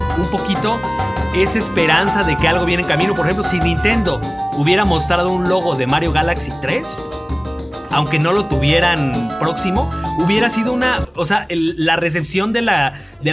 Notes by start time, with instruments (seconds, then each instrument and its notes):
Already playing: upright bass G1, nylon-string guitar D3, trumpet B4, grand piano B5
0.09 nylon-string guitar F3 B3 D4, cavaquinho G4 B4 D5, pandeiro, tamborim, shaker
0.23 muted cavaquinho stroke, pandeiro, shaker
0.37 nylon-string guitar A#3 D#4 G4, cavaquinho G4 B4 D5, pandeiro, shaker
0.54 upright bass C2, nylon-string guitar C3, cavaquinho D#4 A#4 C5 D#5, trumpet C5, pandeiro, tamborim, shaker, surdo
0.70 cavaquinho A#4 C5 D#5, pandeiro, shaker
0.83 nylon-string guitar A#3 D#4 G4, grand piano A#5, muted cavaquinho stroke, pandeiro
0.98 upright bass G2, cavaquinho A#4 C5 D#5, pandeiro, tamborim, shaker, surdo
1.16 upright bass G2, nylon-string guitar G2, pandeiro, tamborim, shaker, surdo
1.32 nylon-string guitar A#3 D#4 G4, cavaquinho A#4 C5 D#5, pandeiro, shaker, surdo
1.45 cavaquinho D#4 A#4 C5 D#5, pandeiro, tamborim
1.60 upright bass G2, nylon-string guitar C4 F#4 A4, cavaquinho A#4 C5 D#5, pandeiro, shaker, surdo
1.77 upright bass D2, nylon-string guitar D3, cavaquinho D4 C5 D5 F#5, trumpet A4, pandeiro, shaker, surdo
1.93 cavaquinho C5 D5 F#5, pandeiro, tamborim, shaker
2.06 nylon-string guitar C4 F#4 A4, grand piano A5, pandeiro, tamborim, shaker
2.21 upright bass D2, cavaquinho C5 D5 F#5, pandeiro, shaker, surdo
2.38 upright bass D2, nylon-string guitar A2, cavaquinho D4 C5 D5 F#5, trumpet F#4, pandeiro, shaker, surdo
2.54 nylon-string guitar C4 F#4 A4, cavaquinho C5 D5 F#5, pandeiro, tamborim, shaker
2.68 muted cavaquinho stroke, pandeiro
2.82 nylon-string guitar C4 F#4 A4, cavaquinho C5 D5 F#5, pandeiro, shaker
2.97 upright bass D2, nylon-string guitar D3 C4 F#4, cavaquinho D4 C5 D5, grand piano F#5, pandeiro, tamborim, shaker, surdo
3.01 nylon-string guitar A4, cavaquinho F#5
3.15 cavaquinho C5 D5 F#5, pandeiro, shaker
3.29 nylon-string guitar C4 F#4 A4, muted cavaquinho stroke, pandeiro
3.43 upright bass A1, cavaquinho C5 D5 F#5, pandeiro, tamborim, shaker, surdo
3.59 upright bass A1, nylon-string guitar A2, grand piano F#5, pandeiro, tamborim, shaker, surdo
3.76 nylon-string guitar C4 F#4 A4, cavaquinho C5 D5 F#5, pandeiro, shaker, surdo
3.90 upright bass C2, cavaquinho D4 C5 D5 F#5, pandeiro, tamborim, surdo
4.05 upright bass A1, nylon-string guitar A#3 D4 A4, cavaquinho C5 D5 F#5, pandeiro, shaker, surdo
4.21 nylon-string guitar G3, cavaquinho A4 D5 G5 A#5, grand piano G5, pandeiro, surdo
4.38 cavaquinho D5 G5 A#5, pandeiro
4.52 nylon-string guitar A#3 D4 A4, pandeiro
4.66 cavaquinho D5 G5 A#5, pandeiro, surdo
4.83 nylon-string guitar D3, cavaquinho A4 D5 G5 A#5, grand piano G5, pandeiro, surdo
4.99 nylon-string guitar A#3 D4 A4, cavaquinho D5 G5 A#5, pandeiro
5.13 muted cavaquinho stroke, pandeiro
5.27 cavaquinho D5 G5 A#5, pandeiro
5.44 nylon-string guitar G3 A#3 D4 A4, cavaquinho A4 D5 G5 A#5, grand piano A5, pandeiro, surdo
5.60 cavaquinho D5 G5 A#5, pandeiro
5.74 muted cavaquinho stroke, pandeiro
5.88 cavaquinho D5 G5 A#5, pandeiro, surdo
6.06 nylon-string guitar D3 A#3 D4 A4, pandeiro, surdo
6.22 cavaquinho D5 G5 A#5, pandeiro, surdo
6.36 nylon-string guitar A#3 D4 A4, cavaquinho A4 D5 G5 A#5, pandeiro, surdo
6.50 cavaquinho D5 G5 A#5, pandeiro, surdo
6.67 nylon-string guitar G3 C4 D#4 A#4, cavaquinho D#4 G4 C5 D#5, pandeiro, surdo
6.83 cavaquinho G4 C5 D#5, pandeiro
6.97 nylon-string guitar C4 D#4 A#4, pandeiro
7.11 cavaquinho G4 C5 D#5, pandeiro, surdo
7.29 nylon-string guitar G3, cavaquinho D#4 G4 C5 D#5, pandeiro, surdo
7.45 nylon-string guitar C4 D#4 A#4, cavaquinho G4 C5 D#5, pandeiro
7.59 muted cavaquinho stroke, pandeiro
7.72 cavaquinho G4 C5 D#5, pandeiro
7.90 nylon-string guitar G3 C4 D#4 A#4, cavaquinho D#4 G4 C5 D#5, pandeiro, surdo
8.06 cavaquinho G4 C5 D#5, pandeiro
8.20 muted cavaquinho stroke, pandeiro
8.34 cavaquinho G4 C5 D#5, pandeiro, surdo
8.52 nylon-string guitar G3 C4 D#4 A#4, grand piano D5, pandeiro, surdo
8.68 cavaquinho G4 C5 D#5, pandeiro, surdo
8.81 nylon-string guitar C4 D#4 A#4, cavaquinho D#4 G4 C5 D#5, grand piano F5, pandeiro
8.96 cavaquinho G4 C5 D#5, pandeiro, surdo
9.13 nylon-string guitar A3 C#4 E4 A4, cavaquinho E4 A4 C#5 E5, grand piano F#5, pandeiro, surdo
9.30 cavaquinho A4 C#5 E5, pandeiro
9.43 nylon-string guitar C#4 E4 A4, grand piano F#5, pandeiro
9.58 cavaquinho A4 C#5 E5, pandeiro, surdo
9.75 nylon-string guitar E3, cavaquinho E4 A4 C#5 E5, grand piano G#5, pandeiro, surdo
9.91 nylon-string guitar C#4 E4 A4, cavaquinho A4 C#5 E5, pandeiro
10.04 grand piano A5, muted cavaquinho stroke, pandeiro
10.19 cavaquinho A4 C#5 E5, pandeiro
10.37 nylon-string guitar A3 C#4 E4 A4, cavaquinho E4 A4 C#5 E5, pandeiro, surdo
10.52 cavaquinho A4 C#5 E5, pandeiro
10.65 nylon-string guitar C#4 E4 A4, grand piano C#5, muted cavaquinho stroke, pandeiro
10.81 cavaquinho A4 C#5 E5, pandeiro, surdo
10.97 nylon-string guitar E3, grand piano C#5, pandeiro, surdo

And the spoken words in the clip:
un poquito esa esperanza de que algo viene en camino. Por ejemplo, si Nintendo hubiera mostrado un logo de Mario Galaxy 3, aunque no lo tuvieran próximo, hubiera sido una, o sea, la recepción de la, de